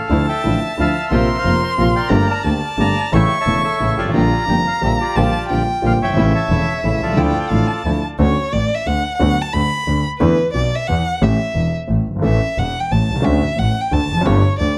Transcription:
Already playing: A4 F5
0.09 D2 D3 F3 A3 D4 E4 A5
0.29 E5 G5
0.44 A1 A2 D3 F3 A3 D4 E4
0.78 D2 D3 F3 A3 D4 E4 E5 F5 A5
1.10 A#1 A#2 C3 F3 A#3 C4 F4 A#4 C5 E5 C6
1.38 A#4 C5 F5
1.43 F1 F2 C3 F3 A#3 C4 F4
1.63 C5
1.77 A#1 A#2 C3 F3 A#3 C4 F4 F5
1.96 A#4 D5 G5
2.09 G1 G2 D3 A3 A#3 G4 A#5
2.30 D5 A5
2.43 D2 D3 A3 A#3 G4 A5
2.78 G1 G2 D3 A3 A#3 G4 D5 A#5
3.12 A1 A2 C#3 E3 A3 C#4 E4 C#5 E5 G5 C#6
3.40 C#5 E5 A5
3.46 E1 E2 C#3 E3 A3 C#4 E4
3.64 A4 C#5 E5
3.79 A1 A2 C#3 E3 A3 C#4 E4
3.97 G1 G#1 F4 G4 D5
4.05 G#1
4.09 A1
4.13 A#1 A#2 D3 G3 A#3 D4 F4 G4 A#5
4.46 F1 F2 D3 G3 A#3 D4 F4 G4 G5
4.67 F5
4.81 A#1 A#2 D3 G3 A#3 D4 F4 G4
4.86 E5
5.01 F4 G4 D5
5.16 A#1 A#2 D3 G3 A#3 F4 G4 A5
5.49 A#1 A#2 D3 G3 A#3 F4 G4 G5
5.82 A#1 A#2 D3 G3 A#3 F4 G4
5.86 F5
5.99 F#1 G1 C#5 E5
6.04 G5
6.09 G1
6.13 G#1 A1 A2 C#3 E3 A3 E4 E5
6.17 A3 C#4 E4
6.35 C#5 E5 A5
6.49 E1 E2 C#3 E3 A3 C#4 E4
6.79 E5
6.84 A1 A2 C#3 E3 A3 C#4 E4
7.01 C2 F4 A4 D5
7.06 B1 C2
7.14 C#2 D2 D3 F3 A3 D4 E4 G5
7.50 A1 A2 D3 F3 A3 D4 E4 F5
7.67 A5
7.85 D2 D3 F3 A3 D4 E4
8.19 D2 D3 A3 C#4 F#4 C#5
8.52 A1 A2 D5
8.75 E5
8.86 D2 D3 F#5
9.17 D2 D3 F#3 B3 F#4 F#5
9.41 A5
9.53 D2 D3 B5
9.87 D2 D3
10.19 E2 D3 E3 A3 B3 E4 B4
10.53 B1 B2 D5
10.75 E5
10.87 E2 E3 F#5
11.22 A1 A2 E3 A3 C#4 G4 E5
11.54 E1 E2
11.88 A1 A2
12.07 F#1 G1
12.16 G1 G#1
12.22 A1 A2 E3 A3 C#4 A4 E5
12.58 E1 E2 F#5
12.80 G5
12.91 A1 A2 A5
13.09 B1 C2
13.15 C2
13.20 C#2 D2 D3 A3 C#4 F#4
13.25 D2 E5
13.56 A1 A2 F#5
13.81 G5
13.91 D2 D3 A5
14.09 F1 E2
14.17 F2
14.21 F#2
14.25 G1 G2 D3 A3 B3 G4 C#5
14.59 D2 D3 D5

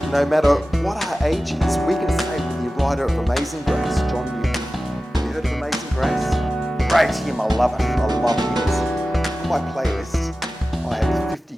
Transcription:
Already playing: E3 G3 D4 F#4
0.03 E2, closed hi-hat
0.14 closed hi-hat
0.33 closed hi-hat
0.44 G2, kick, snare, closed hi-hat
0.62 closed hi-hat
0.73 E3, kick, closed hi-hat
0.92 closed hi-hat
1.02 snare, clap
1.20 kick, closed hi-hat
1.32 E2, closed hi-hat
1.50 D#2, closed hi-hat
1.60 E2 E3 F#3 D4 F#4, kick, closed hi-hat
1.68 G3
1.79 closed hi-hat
1.91 muted slap bass stroke, closed hi-hat
2.09 E3, kick, closed hi-hat
2.19 muted slap bass stroke, snare, clap
2.38 E2, closed hi-hat
2.50 closed hi-hat
2.68 closed hi-hat
2.79 E2, kick, closed hi-hat
2.97 closed hi-hat
3.08 E3, kick, closed hi-hat
3.26 kick, closed hi-hat
3.37 snare, clap
3.56 closed hi-hat
3.66 B1 D3 A3 B3 F#4, kick, open hi-hat
3.85 A#1, closed hi-hat
3.97 B1, kick, closed hi-hat
4.15 closed hi-hat
4.26 muted slap bass stroke, closed hi-hat
4.44 B2, kick, closed hi-hat
4.55 muted slap bass stroke, snare, clap
4.73 B1, closed hi-hat
4.85 closed hi-hat
5.03 closed hi-hat
5.15 D2, kick, snare, closed hi-hat
5.33 closed hi-hat
5.44 B2, kick, closed hi-hat
5.63 closed hi-hat
5.73 snare, clap
5.91 kick, closed hi-hat
6.02 B1 D3 A3 B3 F#4, open hi-hat
6.21 A#1, closed hi-hat
6.32 B1, kick, closed hi-hat
6.50 closed hi-hat
6.61 muted slap bass stroke, closed hi-hat
6.79 B2, kick, closed hi-hat
6.90 muted slap bass stroke, snare, clap
7.09 B1, closed hi-hat
7.21 open hi-hat
7.39 closed hi-hat
7.50 B1, kick, snare, closed hi-hat
7.67 closed hi-hat
7.79 B2 C3 A3 B3 F#4, kick, closed hi-hat
7.85 D3
7.97 kick, closed hi-hat
8.09 D4 F#4, snare
8.27 snare
8.37 B1 F#4 A4, snare
8.55 D#2 B4, snare
8.66 E2 E3 G3 D4 F#4, kick, crash
8.85 closed hi-hat
8.96 muted slap bass stroke, closed hi-hat
9.14 E3, kick, closed hi-hat
9.25 muted slap bass stroke, snare, clap
9.44 E2, closed hi-hat
9.55 closed hi-hat
9.74 closed hi-hat
9.84 G2, kick, snare, closed hi-hat
10.03 closed hi-hat
10.14 E3, kick, closed hi-hat
10.32 closed hi-hat
10.43 snare, clap
10.61 kick, closed hi-hat
10.73 E2, open hi-hat
10.91 D#2, closed hi-hat
11.01 E2 E3 F#3 D4 F#4, kick, closed hi-hat
11.09 G3
11.20 closed hi-hat

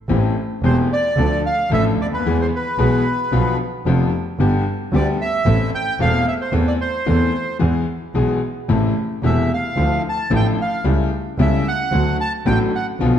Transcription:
0.09 A1 A2 E3 A3 C4 G4
0.62 E1 E2 E3 A3 C4 G4 C5
0.93 D5
1.16 D2 D3 F3 A3 D4 A4
1.46 F5
1.70 A1 A2 F3 A3 D4 A4 E5
1.97 D2
2.02 C#2 D5
2.12 D2 B4
2.19 D#2
2.24 E2 E3 G#3 B3 G#4
2.41 C5
2.56 B4
2.78 B1 B2 E3 G#3 B3 G#4
3.32 B1 B2 D3 F3 B3 F4
3.86 F1 F2 D3 F3 B3 F4
4.39 G1 G2 D3 G3 B3 G4
4.92 D2 D3 G3 B3 G4 D5
5.21 E5
5.45 A1 A2 E3 A3 C4 A4
5.75 G5
5.99 E1 E2 E3 A3 C4 A4 F5
6.28 E5
6.41 C5
6.52 E2 E3 A3 C4 A4
6.67 D5
6.81 C5
7.06 E2 E3 A3 C4 A4
7.59 E2 E3 G#3 B3 G#4
8.14 B1 B2 E3 G#3 B3 G#4
8.69 A1 A2 C3 E3 A3 E4
9.22 E1 E2 C3 E3 A3 E4 E5
9.54 F5
9.76 D2 D3 F3 A3 E4
10.09 A5
10.30 A1 A2 D3 F3 A3 E4
10.36 G5
10.61 F5
10.84 C#2 C#3 G3 A3 E4
11.38 C#2 C#3 G3 A3 E4 E5
11.68 F#5
11.91 D2 D3 F#3 A3 F#4
12.21 A5
12.46 A1 A2 D3 F#3 A3 F#4 G5
12.75 F#5
13.00 B1 B2 D3 F3 B3 F4

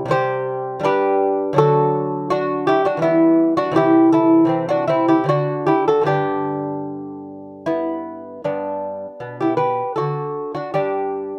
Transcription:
0.06 C3 G3 C4
0.11 G4 C5
0.80 G2 G3 D4
0.84 G4 B4
1.53 D3 F#3 D4
1.58 F#4 A4
2.30 D4 F#4
2.67 E4 G4
2.85 D4 F#4
2.97 E3 G3
3.02 B3 E4
3.57 D4 F#4
3.72 C3 E3 C4
3.76 E4 G4
4.12 E4 A4
4.45 C3 E3 C4
4.69 D4 F#4
4.88 C4 E4
5.08 E4 G4
5.24 D3 C4
5.29 D4 F#4
5.67 E4 G4
5.88 F#4 A4
6.01 G2 D3 B3
6.06 D4 G4
7.66 B3 E4
8.44 G2 B3 D4
9.20 B2
9.41 E4 G4
9.57 G4 B4
9.96 D3 F#4 A4
10.55 D4 F#4
10.74 G2 D4 G4

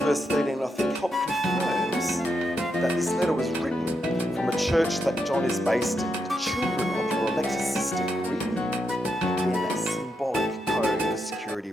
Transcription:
0.30 D2 C#4 D4 F#4, low bongo, high conga, high timbale, claves, maracas
0.78 D2 C#4 D4 F#4, low bongo, high conga, high timbale, claves, maracas
0.95 high bongo, high timbale, claves, maracas
1.11 C#4 C#5 B5 C#6, high conga
1.28 A5, high bongo, high conga, high timbale, low timbale, maracas
1.44 C#2 F#3 F#4 F#5, high bongo, high conga, low conga, high timbale, claves, maracas
1.60 A5, high bongo, high conga, high timbale, maracas
1.76 A3 A4 A5, high bongo, high conga
1.92 F2 C#4 C#5 F#5 C#6, high bongo, low bongo, high conga, high timbale, low timbale, maracas
2.09 high bongo, high conga, high timbale, claves, maracas
2.18 F5
2.25 F3 F4 D#5 F5, high bongo, maracas
2.41 high bongo, high conga, high timbale
2.57 C4 C5 F5 C6, high bongo, high conga, high timbale, low timbale, claves, maracas
2.73 F2 F3 F4 D#5 F5, high bongo, high conga, maracas
2.90 high bongo, high conga, high timbale, claves, maracas
3.06 A3 A4 A5, high conga
3.22 E2, high bongo, low bongo, high conga, high timbale, low timbale, maracas
3.38 E3 E4 E5, high bongo, maracas
3.55 high bongo, high conga, high timbale, claves, maracas
3.71 B3 B4 B5, high conga
3.87 high bongo, high conga, high timbale, low timbale, maracas
4.03 B1 E3 E4 E5, high bongo, high conga, low conga, high timbale, claves, maracas
4.20 high bongo, high conga, high timbale, maracas
4.36 G3 G4 G5, high bongo, high conga
4.52 G1 B3 B4 B5, high bongo, low bongo, high conga, high timbale, low timbale, maracas
4.68 high bongo, high conga, high timbale, claves, maracas
4.84 F3 F4 F5, high bongo, maracas
5.01 high bongo, high conga, high timbale, maracas
5.17 D4 D5 D6, high bongo, high conga, high timbale, low timbale, claves, maracas
5.33 G2 F3 F4 F5, high bongo, high conga, maracas
5.49 high bongo, high conga, high timbale, claves, maracas
5.66 B3 B4 B5, high conga, maracas
5.82 F#2, high bongo, low bongo, high conga, high timbale, low timbale, maracas
5.97 F#3 F#4 F#5, high bongo, high conga, maracas
6.14 high bongo, high timbale, claves, maracas
6.30 C#4 C#5 C#6 D6, high conga
6.46 C#6, high bongo, high conga, high timbale, low timbale, maracas
6.62 C#2 F#3 F#4 F#5, high bongo, high conga, low conga, high timbale, claves, maracas
6.78 C#6, high bongo, high conga, low conga, high timbale, maracas
6.94 A3 A4 A5, high bongo, high conga
7.11 C#2 C#4 C#5 A5 C#6, high bongo, low bongo, high conga, high timbale, low timbale, maracas
7.27 high bongo, high timbale, claves, maracas
7.43 G3 G4 E5 F#5, high bongo, high conga, maracas
7.59 high bongo, high conga, high timbale
7.75 C#4 C#5 G5 C#6, high bongo, high conga, high timbale, low timbale, claves, maracas
7.91 F#2 F#3 F#4 F#5, high bongo, high conga, maracas
8.08 high bongo, high conga, high timbale, claves, maracas
8.24 A#3 A#4 A#5, high conga, maracas
8.40 B1, high bongo, low bongo, high conga, high timbale, low timbale, maracas
8.56 F#3 F#4 F#5, high bongo, high conga, maracas
8.73 high bongo, high conga, high timbale, claves, maracas
8.89 B3 B4 B5, high conga, maracas
9.05 A5, high bongo, high conga, high timbale, low timbale, maracas
9.21 F#2 F#3 F#4 F#5, high bongo, high conga, low conga, high timbale, claves, maracas
9.37 A5, high bongo, high conga, low conga, high timbale, maracas
9.54 A3 A4 A5 B5, high bongo, maracas
9.70 A1 B3 B4 B5, high bongo, low bongo, high conga, high timbale, low timbale, maracas
9.86 C#6, high bongo, high timbale, claves, maracas
10.34 A1 E4 G4 A4 A5, low bongo, high conga, high timbale, claves, maracas
10.67 A1 E4 G4 A4 A5, low bongo, high conga, high timbale, claves, maracas
10.83 A1 E4 G4 A4 A5, low bongo, high conga, high timbale, claves, maracas
10.99 A1 E4 G4 A4 A5, low bongo, high conga, high timbale, claves, maracas
11.32 cowbell, high conga, low agogo, claves, maracas
11.48 A3 A4 D5, high conga, low agogo, maracas

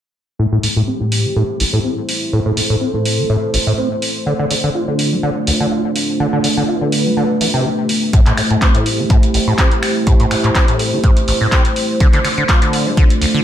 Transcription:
0.39 A2 A3 E4 G4 C5
0.52 A2
0.63 A2, open hi-hat
0.76 A2
0.88 C4
1.00 A2
1.12 open hi-hat
1.25 E3
1.36 A2
1.60 A1, open hi-hat
1.73 A2
1.84 C4
2.09 open hi-hat
2.33 A2 A4
2.46 A2
2.57 A2, open hi-hat
2.70 A2
2.81 C4
2.94 A2
3.05 open hi-hat
3.18 E3
3.29 A2
3.54 A1, open hi-hat
3.67 A2
3.78 C4
4.02 open hi-hat
4.26 D3 D4 F4
4.39 D3
4.51 D3, open hi-hat
4.64 D3
4.75 F4
4.88 D3
4.99 open hi-hat
5.12 A3
5.23 D3
5.47 D2, open hi-hat
5.60 D3
5.72 F4
5.96 open hi-hat
6.20 D3 B4
6.33 D3
6.44 D3, open hi-hat
6.57 D3
6.68 F4
6.81 D3
6.92 open hi-hat
7.06 A3
7.17 D3
7.41 E3, open hi-hat
7.54 C3
7.65 F3
7.89 open hi-hat
8.13 A2 E4 G4 C5, kick, closed hi-hat
8.26 A2, clap, closed hi-hat
8.37 A2, finger snap, open hi-hat
8.50 A2, closed hi-hat
8.62 C4, kick, clap, closed hi-hat
8.75 A2, closed hi-hat
8.86 open hi-hat
8.99 E3
9.10 A2, kick, closed hi-hat
9.23 closed hi-hat
9.34 A1, open hi-hat
9.47 A2
9.58 C4, kick, clap, closed hi-hat
9.71 closed hi-hat
9.83 finger snap, open hi-hat
10.07 A2, kick, closed hi-hat
10.20 A2, closed hi-hat
10.31 A2, finger snap, open hi-hat
10.44 A2, clap, closed hi-hat
10.55 C4, kick, clap, closed hi-hat
10.68 A2, closed hi-hat
10.79 open hi-hat
10.93 E3
11.04 A2, kick, closed hi-hat
11.17 closed hi-hat
11.28 A1, open hi-hat
11.41 A2
11.52 C4, kick, clap, closed hi-hat
11.65 closed hi-hat
11.76 open hi-hat
12.00 D3 A3 D4 F4, kick, closed hi-hat
12.13 D3, clap, closed hi-hat
12.25 D3, finger snap, open hi-hat
12.38 D3, closed hi-hat
12.49 F4, kick, clap, closed hi-hat
12.62 D3, closed hi-hat
12.73 open hi-hat
12.86 A3
12.97 D3, kick, closed hi-hat
13.10 closed hi-hat
13.21 D2, open hi-hat
13.34 D3

